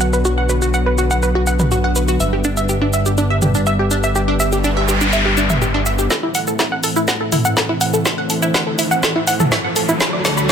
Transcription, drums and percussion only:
0.01 shaker medium
0.13 shaker soft
0.25 shaker soft
0.49 shaker medium
0.62 shaker medium
0.74 shaker soft
0.98 shaker medium
1.11 shaker soft
1.23 shaker medium
1.47 shaker medium
1.60 mid tom medium
1.60 shaker soft
1.71 shaker soft
1.96 shaker medium
2.08 shaker medium
2.20 shaker medium
2.44 shaker medium
2.57 shaker soft
2.69 shaker soft
2.93 shaker medium
3.06 shaker soft
3.18 shaker medium
3.42 mid tom medium
3.42 shaker medium
3.55 shaker medium
3.66 shaker soft
3.91 shaker medium
4.04 shaker medium
4.15 shaker medium
4.40 shaker medium
4.52 shaker medium
4.64 shaker soft
4.89 shaker medium
5.01 shaker medium
5.13 shaker medium
5.37 shaker medium
5.50 mid tom medium
5.50 shaker medium
5.62 shaker medium
5.86 shaker medium
5.99 shaker medium
6.10 kick loud
6.10 snare soft
6.10 shaker medium
6.35 open hi-hat loud
6.35 shaker medium
6.47 shaker medium
6.59 kick loud
6.59 snare soft
6.59 shaker medium
6.84 open hi-hat loud
6.84 shaker medium
6.96 shaker medium
7.08 kick loud
7.08 snare medium
7.08 shaker medium
7.32 mid tom medium
7.32 open hi-hat loud
7.32 shaker medium
7.45 shaker medium
7.57 kick loud
7.57 snare medium
7.57 shaker medium
7.81 open hi-hat loud
7.81 shaker medium
7.94 shaker medium
8.05 kick loud
8.05 snare medium
8.05 shaker medium
8.30 open hi-hat loud
8.30 shaker medium
8.42 shaker medium
8.54 kick loud
8.54 snare medium
8.54 shaker medium
8.79 open hi-hat loud
8.79 shaker medium
8.91 shaker medium
9.03 kick loud
9.03 snare medium
9.03 shaker medium
9.27 open hi-hat loud
9.27 shaker medium
9.40 mid tom medium
9.40 shaker medium
9.52 kick loud
9.52 snare medium
9.52 shaker medium
9.76 open hi-hat loud
9.76 shaker medium
9.89 shaker medium
10.00 kick loud
10.00 snare medium
10.00 shaker medium
10.25 snare medium
10.25 open hi-hat loud
10.25 shaker medium
10.37 shaker medium

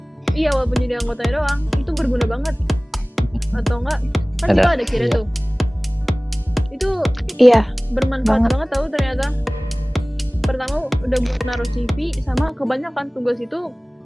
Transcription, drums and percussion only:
0.28 kick loud
0.52 closed hi-hat medium
0.76 kick loud
0.76 closed hi-hat soft
1.00 closed hi-hat medium
1.24 kick loud
1.49 closed hi-hat medium
1.73 kick loud
1.97 closed hi-hat medium
2.21 kick loud
2.45 closed hi-hat medium
2.70 kick loud
2.70 closed hi-hat soft
2.94 closed hi-hat medium
3.18 kick loud
3.42 closed hi-hat medium
3.66 kick loud
3.66 closed hi-hat soft
3.91 closed hi-hat medium
4.15 kick loud
4.39 closed hi-hat medium
4.63 kick loud
4.63 closed hi-hat soft
4.87 closed hi-hat loud
5.12 kick loud
5.36 closed hi-hat medium
5.60 kick loud
5.84 closed hi-hat medium
6.08 kick loud
6.33 closed hi-hat medium
6.57 kick loud
6.57 closed hi-hat soft
6.81 closed hi-hat medium
7.05 kick loud
7.29 closed hi-hat medium
7.54 kick loud
7.54 closed hi-hat soft
7.78 closed hi-hat medium
8.02 kick loud
8.26 closed hi-hat medium
8.50 kick loud
8.50 closed hi-hat soft
8.75 closed hi-hat medium
8.99 kick loud
9.23 closed hi-hat medium
9.47 kick loud
9.47 cross-stick medium
9.71 closed hi-hat medium
9.95 kick loud
10.20 closed hi-hat medium
10.44 kick loud
10.44 closed hi-hat soft
10.68 closed hi-hat medium
10.92 kick loud
11.16 closed hi-hat medium
11.41 kick loud
11.41 cross-stick medium
11.41 closed hi-hat soft
11.65 closed hi-hat medium
11.89 kick loud
12.13 closed hi-hat medium
12.37 kick loud
12.37 closed hi-hat soft

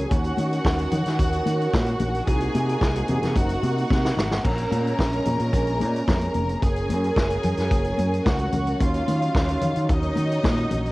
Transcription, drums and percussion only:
0.11 kick loud
0.11 closed hi-hat medium
0.11 muted conga soft
0.24 closed hi-hat soft
0.37 closed hi-hat medium
0.37 muted conga soft
0.37 high conga medium
0.53 closed hi-hat soft
0.65 kick loud
0.65 snare loud
0.65 muted conga soft
0.79 closed hi-hat medium
0.91 closed hi-hat medium
0.91 muted conga soft
0.91 low conga medium
1.06 snare soft
1.06 closed hi-hat medium
1.19 kick loud
1.19 closed hi-hat medium
1.33 closed hi-hat soft
1.46 closed hi-hat medium
1.46 muted conga soft
1.46 high conga medium
1.61 closed hi-hat soft
1.74 kick loud
1.74 snare loud
1.74 high conga medium
1.87 closed hi-hat soft
2.00 closed hi-hat medium
2.00 muted conga soft
2.00 high conga medium
2.00 low conga medium
2.15 closed hi-hat soft
2.27 kick loud
2.27 closed hi-hat medium
2.41 closed hi-hat soft
2.55 closed hi-hat medium
2.55 muted conga soft
2.55 high conga medium
2.69 closed hi-hat soft
2.81 kick loud
2.81 snare loud
2.81 muted conga soft
2.96 closed hi-hat medium
3.08 closed hi-hat medium
3.08 muted conga soft
3.08 low conga medium
3.23 snare soft
3.23 closed hi-hat medium
3.23 low conga medium
3.36 kick loud
3.36 closed hi-hat medium
3.49 closed hi-hat soft
3.63 closed hi-hat medium
3.63 high conga medium
3.78 closed hi-hat soft
3.90 kick loud
3.90 snare medium
3.90 muted conga soft
3.90 high conga medium
4.05 snare medium
4.17 snare medium
4.17 muted conga soft
4.17 high conga medium
4.17 low conga medium
4.31 snare medium
4.45 kick loud
4.45 crash medium
4.45 muted conga soft
4.58 closed hi-hat soft
4.72 closed hi-hat medium
4.72 high conga medium
4.87 closed hi-hat soft
4.99 kick medium
4.99 snare medium
4.99 muted conga soft
5.13 closed hi-hat soft
5.25 closed hi-hat medium
5.25 low conga medium
5.40 closed hi-hat medium
5.53 kick loud
5.53 closed hi-hat medium
5.53 muted conga soft
5.67 closed hi-hat soft
5.80 closed hi-hat medium
5.80 high conga medium
5.96 closed hi-hat soft
6.08 kick loud
6.08 snare medium
6.08 high conga medium
6.21 closed hi-hat soft
6.34 closed hi-hat medium
6.34 high conga medium
6.34 low conga medium
6.49 closed hi-hat soft
6.62 kick loud
6.62 closed hi-hat medium
6.76 closed hi-hat soft
6.90 closed hi-hat medium
6.90 high conga medium
7.04 closed hi-hat soft
7.16 kick loud
7.16 snare loud
7.16 muted conga soft
7.30 closed hi-hat soft
7.43 closed hi-hat medium
7.43 low conga medium
7.57 snare soft
7.57 closed hi-hat medium
7.71 kick loud
7.71 closed hi-hat medium
7.71 muted conga soft
7.84 closed hi-hat soft
7.98 closed hi-hat medium
7.98 muted conga soft
7.98 high conga medium
8.14 closed hi-hat soft
8.26 kick loud
8.26 snare loud
8.26 muted conga soft
8.26 high conga medium
8.39 closed hi-hat soft
8.52 closed hi-hat medium
8.52 muted conga soft
8.52 high conga medium
8.52 low conga medium
8.67 closed hi-hat soft
8.80 kick loud
8.80 closed hi-hat medium
8.94 closed hi-hat soft
9.08 closed hi-hat medium
9.08 high conga medium
9.22 closed hi-hat soft
9.35 kick loud
9.35 snare loud
9.35 muted conga soft
9.49 closed hi-hat medium
9.61 closed hi-hat medium
9.61 low conga medium
9.76 closed hi-hat medium
9.89 kick loud
9.89 closed hi-hat medium
9.89 muted conga soft
10.03 closed hi-hat soft
10.15 closed hi-hat medium
10.15 high conga medium
10.32 closed hi-hat soft
10.44 kick loud
10.44 snare loud
10.44 muted conga soft
10.44 high conga medium
10.57 closed hi-hat soft
10.71 closed hi-hat medium
10.71 high conga medium
10.71 low conga medium
10.85 closed hi-hat soft

